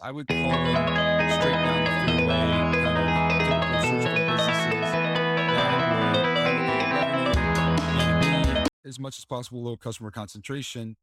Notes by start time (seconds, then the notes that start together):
0.30 E2 G#4
0.51 E3 C#5
0.65 B4
0.74 G#3 E5
0.87 C#5
0.96 G#4 D#5
1.19 D#4 G#4
1.31 D#5
1.40 E3 B4
1.53 D#5
1.63 D#4 B4
1.86 G#4 C#5
1.96 B4
2.07 E2 D#5
2.19 B4
2.29 E3 E5
2.42 D#5
2.53 G#3
2.63 C#5
2.73 G#4 B4
2.85 D#5
2.96 D#4 B4
3.08 G#4
3.16 E3
3.30 B4
3.39 D#4 G#4
3.51 E5
3.62 G#4 C#5
3.73 D#5
3.83 B2 A4
4.05 E3 C#5
4.16 B4
4.28 A3 E5
4.39 D#5
4.48 E4 E5
4.59 F#4
4.71 B3 A4
4.82 E5
4.93 E3 B4
5.05 D#5
5.15 B3 B4
5.37 E4 C#5
5.49 B4
5.57 C3 E3 B3 C4 E4 D5
5.69 B4
5.79 E3 E5
5.91 D5
6.01 B3
6.14 C5
6.24 E4 B4
6.36 D5
6.45 C4 B4
6.58 G4
6.68 E3
6.80 B4
6.91 C4 G4
7.03 E5
7.13 E4 C5
7.26 D5
7.33 E2 E3 G#3 D#4 G#4, kick, closed hi-hat
7.55 E3 C#5, closed hi-hat
7.68 B4
7.78 G#3 E5, snare, closed hi-hat
7.88 C#5
7.99 G#4 D#5, closed hi-hat
8.20 E3 D#4 G#4, closed hi-hat
8.33 D#5
8.44 E2 E3 B4, kick, closed hi-hat
8.55 D#5